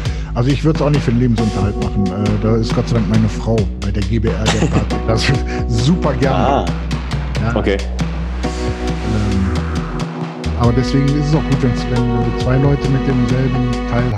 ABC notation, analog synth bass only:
X:1
M:4/4
L:1/16
Q:"Swing 16ths" 1/4=68
K:G#m
V:1 name="Analog synth bass" clef=bass
G,,,8 G,,, z G,,,4 G,,,2 | B,,,8 B,,,4 B,,,4 | B,,,8- B,,,2 D,,2 F,,, z2 D,, | G,,,8 G,,,4 G,,,4 |]